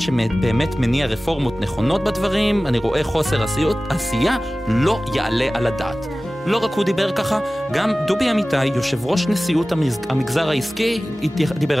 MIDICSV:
0, 0, Header, 1, 7, 480
1, 0, Start_track
1, 0, Key_signature, -5, "major"
1, 0, Tempo, 740741
1, 196, Time_signature, 4, 2, 24, 8
1, 4037, Tempo, 730816
1, 7632, End_track
2, 0, Start_track
2, 0, Title_t, "Flugelhorn"
2, 0, Program_c, 0, 56
2, 929, Note_on_c, 0, 70, 86
2, 1168, Note_on_c, 0, 73, 104
2, 1178, Note_off_c, 0, 70, 0
2, 1640, Note_off_c, 0, 73, 0
2, 1646, Note_on_c, 0, 70, 83
2, 2123, Note_on_c, 0, 72, 87
2, 2133, Note_off_c, 0, 70, 0
2, 3557, Note_off_c, 0, 72, 0
2, 3561, Note_on_c, 0, 73, 86
2, 3923, Note_on_c, 0, 70, 81
2, 3933, Note_off_c, 0, 73, 0
2, 4046, Note_on_c, 0, 72, 99
2, 4056, Note_off_c, 0, 70, 0
2, 4523, Note_on_c, 0, 73, 96
2, 4533, Note_off_c, 0, 72, 0
2, 5001, Note_off_c, 0, 73, 0
2, 5005, Note_on_c, 0, 75, 113
2, 5489, Note_on_c, 0, 73, 102
2, 5499, Note_off_c, 0, 75, 0
2, 5808, Note_off_c, 0, 73, 0
2, 5919, Note_on_c, 0, 73, 72
2, 5975, Note_on_c, 0, 72, 91
2, 5985, Note_off_c, 0, 73, 0
2, 6206, Note_off_c, 0, 72, 0
2, 6215, Note_on_c, 0, 70, 76
2, 6461, Note_on_c, 0, 68, 79
2, 6471, Note_off_c, 0, 70, 0
2, 6929, Note_off_c, 0, 68, 0
2, 7632, End_track
3, 0, Start_track
3, 0, Title_t, "Pedal steel guitar"
3, 0, Program_c, 1, 26
3, 0, Note_on_c, 1, 68, 91
3, 171, Note_off_c, 1, 68, 0
3, 197, Note_on_c, 1, 70, 96
3, 2086, Note_off_c, 1, 70, 0
3, 2109, Note_on_c, 1, 68, 97
3, 2587, Note_on_c, 1, 65, 83
3, 2604, Note_off_c, 1, 68, 0
3, 3552, Note_on_c, 1, 63, 58
3, 3582, Note_off_c, 1, 65, 0
3, 4008, Note_off_c, 1, 63, 0
3, 7632, End_track
4, 0, Start_track
4, 0, Title_t, "Steel-string acoustic guitar"
4, 0, Program_c, 2, 25
4, 0, Note_on_c, 2, 44, 69
4, 0, Note_on_c, 2, 53, 59
4, 0, Note_on_c, 2, 56, 65
4, 0, Note_on_c, 2, 68, 55
4, 197, Note_off_c, 2, 53, 0
4, 198, Note_off_c, 2, 44, 0
4, 198, Note_off_c, 2, 56, 0
4, 200, Note_on_c, 2, 54, 66
4, 220, Note_off_c, 2, 68, 0
4, 434, Note_on_c, 2, 66, 59
4, 674, Note_on_c, 2, 73, 57
4, 915, Note_off_c, 2, 66, 0
4, 917, Note_on_c, 2, 66, 52
4, 1152, Note_on_c, 2, 49, 60
4, 1384, Note_off_c, 2, 66, 0
4, 1392, Note_on_c, 2, 66, 64
4, 1632, Note_off_c, 2, 66, 0
4, 1639, Note_on_c, 2, 66, 60
4, 1866, Note_off_c, 2, 66, 0
4, 1874, Note_on_c, 2, 66, 57
4, 2082, Note_off_c, 2, 49, 0
4, 2082, Note_off_c, 2, 73, 0
4, 2084, Note_off_c, 2, 66, 0
4, 2112, Note_on_c, 2, 44, 73
4, 2114, Note_off_c, 2, 54, 0
4, 2118, Note_on_c, 2, 60, 54
4, 2128, Note_on_c, 2, 68, 63
4, 2346, Note_off_c, 2, 60, 0
4, 2354, Note_on_c, 2, 60, 61
4, 2592, Note_off_c, 2, 68, 0
4, 2600, Note_on_c, 2, 68, 57
4, 2828, Note_off_c, 2, 68, 0
4, 2836, Note_on_c, 2, 68, 55
4, 3060, Note_off_c, 2, 44, 0
4, 3068, Note_on_c, 2, 44, 65
4, 3315, Note_off_c, 2, 60, 0
4, 3550, Note_off_c, 2, 44, 0
4, 3553, Note_on_c, 2, 46, 64
4, 3795, Note_off_c, 2, 46, 0
4, 3797, Note_on_c, 2, 48, 62
4, 4009, Note_off_c, 2, 68, 0
4, 4033, Note_on_c, 2, 49, 78
4, 4035, Note_off_c, 2, 48, 0
4, 4039, Note_on_c, 2, 61, 59
4, 4042, Note_on_c, 2, 65, 67
4, 4050, Note_on_c, 2, 68, 72
4, 4274, Note_off_c, 2, 65, 0
4, 4277, Note_on_c, 2, 65, 57
4, 4516, Note_off_c, 2, 68, 0
4, 4519, Note_on_c, 2, 68, 58
4, 4756, Note_off_c, 2, 68, 0
4, 4759, Note_on_c, 2, 68, 68
4, 4995, Note_off_c, 2, 65, 0
4, 4997, Note_on_c, 2, 65, 67
4, 5226, Note_off_c, 2, 61, 0
4, 5234, Note_on_c, 2, 61, 74
4, 5469, Note_off_c, 2, 65, 0
4, 5471, Note_on_c, 2, 65, 65
4, 5711, Note_off_c, 2, 68, 0
4, 5714, Note_on_c, 2, 68, 64
4, 5926, Note_off_c, 2, 61, 0
4, 5943, Note_off_c, 2, 49, 0
4, 5945, Note_on_c, 2, 53, 88
4, 5952, Note_off_c, 2, 68, 0
4, 5952, Note_on_c, 2, 68, 69
4, 6189, Note_off_c, 2, 65, 0
4, 6191, Note_on_c, 2, 63, 60
4, 6430, Note_on_c, 2, 65, 58
4, 6670, Note_off_c, 2, 65, 0
4, 6673, Note_on_c, 2, 65, 57
4, 6907, Note_off_c, 2, 63, 0
4, 6915, Note_on_c, 2, 63, 67
4, 7149, Note_on_c, 2, 56, 75
4, 7388, Note_off_c, 2, 53, 0
4, 7390, Note_on_c, 2, 53, 62
4, 7629, Note_off_c, 2, 53, 0
4, 7632, Note_off_c, 2, 56, 0
4, 7632, Note_off_c, 2, 63, 0
4, 7632, Note_off_c, 2, 65, 0
4, 7632, Note_off_c, 2, 68, 0
4, 7632, End_track
5, 0, Start_track
5, 0, Title_t, "Harp"
5, 0, Program_c, 3, 46
5, 0, Note_on_c, 3, 63, 50
5, 1153, Note_off_c, 3, 63, 0
5, 1156, Note_on_c, 3, 63, 49
5, 2908, Note_off_c, 3, 63, 0
5, 3316, Note_on_c, 3, 63, 44
5, 5082, Note_off_c, 3, 63, 0
5, 7632, End_track
6, 0, Start_track
6, 0, Title_t, "String section"
6, 0, Program_c, 4, 48
6, 4029, Note_on_c, 4, 65, 85
6, 4032, Note_on_c, 4, 49, 77
6, 5936, Note_off_c, 4, 49, 0
6, 5966, Note_on_c, 4, 56, 79
6, 5968, Note_on_c, 4, 51, 77
6, 7632, Note_off_c, 4, 51, 0
6, 7632, Note_off_c, 4, 56, 0
6, 7632, Note_off_c, 4, 65, 0
6, 7632, End_track
7, 0, Start_track
7, 0, Title_t, "Upright bass"
7, 0, Program_c, 5, 32
7, 0, Note_on_c, 5, 32, 60
7, 171, Note_off_c, 5, 32, 0
7, 191, Note_on_c, 5, 30, 64
7, 2083, Note_off_c, 5, 30, 0
7, 2109, Note_on_c, 5, 32, 64
7, 4008, Note_off_c, 5, 32, 0
7, 7632, End_track
0, 0, End_of_file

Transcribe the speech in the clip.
שבאמת מניע רפורמות נכונות בדברים, אני רואה חוסר עשיות, עשייה לא יעלה על הדעת. לא רק הוא דיבר ככה, גם דובי אמיתי, יושב ראש נשיאות המגזר העסקי, דיבר